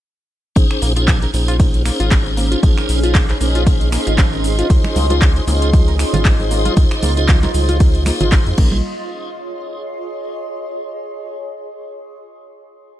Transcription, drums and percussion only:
0.56 kick, closed hi-hat, ride, shaker
0.71 finger snap, shaker
0.82 open hi-hat, shaker
0.96 closed hi-hat, shaker
1.08 kick, clap, closed hi-hat, ride, shaker
1.22 closed hi-hat, shaker
1.34 open hi-hat, shaker
1.48 closed hi-hat, shaker
1.60 kick, closed hi-hat, ride, shaker
1.74 closed hi-hat, shaker
1.86 finger snap, open hi-hat, shaker
2.00 closed hi-hat, shaker
2.11 kick, clap, closed hi-hat, ride, shaker
2.26 shaker
2.37 open hi-hat, shaker
2.52 closed hi-hat, shaker
2.63 kick, closed hi-hat, ride, shaker
2.78 finger snap, shaker
2.89 open hi-hat, shaker
3.03 closed hi-hat, shaker
3.15 kick, clap, closed hi-hat, ride, shaker
3.29 clap, closed hi-hat, shaker
3.41 open hi-hat, shaker
3.55 closed hi-hat, shaker
3.67 kick, closed hi-hat, ride, shaker
3.81 closed hi-hat, shaker
3.92 finger snap, open hi-hat, shaker
4.07 closed hi-hat, shaker
4.18 kick, clap, closed hi-hat, ride, shaker
4.33 shaker
4.44 open hi-hat, shaker
4.59 closed hi-hat, shaker
4.70 kick, closed hi-hat, ride, shaker
4.84 finger snap, muted conga, shaker
4.96 open hi-hat, high conga, shaker
5.10 closed hi-hat, muted conga, shaker
5.22 kick, clap, closed hi-hat, ride, shaker
5.36 closed hi-hat, shaker
5.48 open hi-hat, muted conga, high conga, shaker
5.62 closed hi-hat, shaker
5.73 kick, closed hi-hat, ride, muted conga, shaker
5.88 closed hi-hat, shaker
5.99 finger snap, open hi-hat, shaker
6.13 closed hi-hat, muted conga, low conga, shaker
6.25 kick, clap, closed hi-hat, ride, shaker
6.40 muted conga, shaker
6.51 open hi-hat, shaker
6.65 closed hi-hat, high conga, shaker
6.77 kick, closed hi-hat, ride, muted conga, shaker
6.91 finger snap, shaker
7.03 open hi-hat, muted conga, high conga, shaker
7.17 closed hi-hat, shaker
7.29 kick, clap, closed hi-hat, ride, shaker
7.43 clap, closed hi-hat, muted conga, shaker
7.54 open hi-hat, high conga, shaker
7.69 closed hi-hat, muted conga, shaker
7.80 kick, closed hi-hat, ride, shaker
7.95 closed hi-hat, shaker
8.06 finger snap, open hi-hat, muted conga, shaker
8.21 closed hi-hat, low conga, shaker
8.32 kick, clap, closed hi-hat, ride, muted conga, shaker
8.46 closed hi-hat, shaker
8.58 kick, crash
8.72 muted conga, high conga

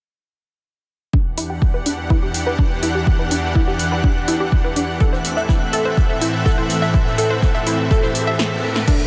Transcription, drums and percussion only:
1.13 kick
1.38 open hi-hat
1.62 kick
1.86 open hi-hat
2.10 kick
2.34 open hi-hat
2.59 kick
2.83 open hi-hat
3.07 kick
3.31 open hi-hat
3.55 kick
3.79 open hi-hat
4.04 kick
4.28 open hi-hat
4.52 kick
4.76 open hi-hat
5.00 kick, closed hi-hat
5.13 snare
5.25 snare, closed hi-hat, open hi-hat
5.37 closed hi-hat
5.49 kick, snare, closed hi-hat
5.73 closed hi-hat, open hi-hat
5.97 kick, closed hi-hat
6.21 closed hi-hat, open hi-hat
6.46 kick, snare, closed hi-hat
6.70 snare, closed hi-hat, open hi-hat
6.82 snare
6.94 kick, closed hi-hat
7.06 snare
7.18 closed hi-hat, open hi-hat
7.42 kick, snare, closed hi-hat
7.54 closed hi-hat
7.67 closed hi-hat, open hi-hat
7.91 kick, closed hi-hat
8.03 snare
8.15 closed hi-hat, open hi-hat
8.39 snare
8.76 snare
8.88 kick, closed hi-hat, crash, shaker
9.00 snare, closed hi-hat, shaker

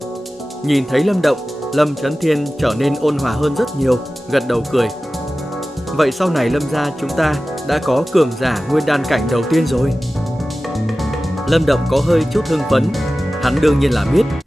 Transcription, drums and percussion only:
0.01 closed hi-hat, shaker
0.15 closed hi-hat, shaker
0.26 closed hi-hat, shaker
0.40 closed hi-hat, shaker
0.50 closed hi-hat, shaker
0.64 closed hi-hat, shaker
0.75 closed hi-hat, shaker
0.89 closed hi-hat, shaker
0.99 closed hi-hat, shaker
1.13 closed hi-hat, shaker
1.24 closed hi-hat, shaker
1.38 closed hi-hat, shaker
1.49 closed hi-hat, shaker
1.62 closed hi-hat, shaker
1.73 closed hi-hat, shaker
1.86 closed hi-hat, shaker
1.97 closed hi-hat, shaker
2.11 closed hi-hat, shaker
2.22 closed hi-hat, tambourine, shaker
2.35 closed hi-hat, shaker
2.46 closed hi-hat, shaker
2.59 closed hi-hat, tambourine, high conga, low conga, shaker
2.70 closed hi-hat, tambourine, shaker
2.83 closed hi-hat, tambourine, shaker
2.94 closed hi-hat, tambourine, shaker
3.08 closed hi-hat, shaker
3.18 closed hi-hat, tambourine, high conga, shaker
3.32 closed hi-hat, tambourine, low conga, shaker
3.43 closed hi-hat, shaker
3.57 closed hi-hat, shaker
3.67 closed hi-hat, tambourine, shaker
3.80 closed hi-hat, tambourine, high conga, shaker
3.92 closed hi-hat, tambourine, shaker
4.05 closed hi-hat, shaker
4.15 closed hi-hat, tambourine, shaker
4.30 closed hi-hat, shaker
4.40 closed hi-hat, tambourine, shaker
4.54 closed hi-hat, tambourine, high conga, low conga, shaker
4.65 closed hi-hat, tambourine, shaker
4.79 closed hi-hat, tambourine, shaker
4.89 closed hi-hat, shaker
5.03 closed hi-hat, shaker
5.14 closed hi-hat, tambourine, high conga, shaker
5.27 closed hi-hat, tambourine, low conga, shaker
5.38 closed hi-hat, shaker
5.52 closed hi-hat, shaker
5.63 closed hi-hat, tambourine, shaker
5.76 closed hi-hat, tambourine, high conga, shaker
5.87 closed hi-hat, tambourine, shaker
6.01 closed hi-hat, shaker
6.12 closed hi-hat, tambourine, shaker
6.25 closed hi-hat, tambourine, shaker
6.36 closed hi-hat, shaker
6.50 closed hi-hat, tambourine, high conga, low conga, shaker
6.60 closed hi-hat, tambourine, shaker
6.74 closed hi-hat, tambourine, shaker
6.85 closed hi-hat, tambourine, shaker
6.98 closed hi-hat, shaker
7.09 closed hi-hat, tambourine, high conga, shaker
7.22 closed hi-hat, tambourine, low conga, shaker
7.33 closed hi-hat, shaker
7.47 closed hi-hat, shaker
7.58 closed hi-hat, tambourine, shaker
7.71 closed hi-hat, tambourine, high conga, shaker
7.82 closed hi-hat, tambourine, shaker
7.96 closed hi-hat, tambourine, shaker
8.06 closed hi-hat, tambourine, shaker
8.20 closed hi-hat, tambourine, shaker
8.31 closed hi-hat, tambourine, shaker
8.44 closed hi-hat, tambourine, high conga, low conga, shaker
8.56 closed hi-hat, shaker
8.69 closed hi-hat, tambourine, shaker
8.80 closed hi-hat, tambourine, shaker
8.94 closed hi-hat, shaker
9.03 closed hi-hat, tambourine, high conga, shaker
9.18 closed hi-hat, tambourine, low conga, shaker
9.29 closed hi-hat, tambourine, shaker
9.42 closed hi-hat, tambourine, shaker
9.53 closed hi-hat, tambourine, shaker
9.66 closed hi-hat, tambourine, high conga, shaker
9.77 closed hi-hat, tambourine
9.91 closed hi-hat
10.02 open hi-hat
10.16 closed hi-hat
10.26 closed hi-hat
10.39 closed hi-hat, tambourine, high conga, low conga
10.50 open hi-hat, tambourine
10.64 cross-stick, closed hi-hat, tambourine
10.75 closed hi-hat
10.89 cross-stick, closed hi-hat
10.98 open hi-hat, tambourine, high conga
11.12 cross-stick, closed hi-hat, tambourine, low conga
11.24 closed hi-hat, tambourine
11.37 closed hi-hat
11.48 open hi-hat
11.61 closed hi-hat, tambourine, high conga
11.72 closed hi-hat
11.86 closed hi-hat
11.96 open hi-hat, tambourine
12.10 closed hi-hat
12.21 closed hi-hat
12.35 closed hi-hat, tambourine, high conga, low conga
12.45 open hi-hat, tambourine
12.60 closed hi-hat, tambourine
12.70 closed hi-hat, tambourine
12.84 closed hi-hat
12.94 open hi-hat, tambourine, high conga
13.08 closed hi-hat, tambourine, low conga
13.19 closed hi-hat, tambourine
13.33 closed hi-hat
13.43 open hi-hat
13.56 cross-stick, closed hi-hat, tambourine, high conga
13.67 closed hi-hat, tambourine
13.81 closed hi-hat
13.92 open hi-hat
14.06 closed hi-hat
14.16 closed hi-hat, tambourine
14.30 closed hi-hat, tambourine, high conga, low conga

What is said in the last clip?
Nhìn thấy Lâm Động, Lâm Trấn Thiên trở nên ôn hòa hơn rất nhiều, gật đầu cười. Vậy sau này Lâm gia chúng ta đã có cường giả nguyên đan cảnh đầu tiên rồi. Lâm Động có hơi chút hưng phấn, hắn đương nhiên là biết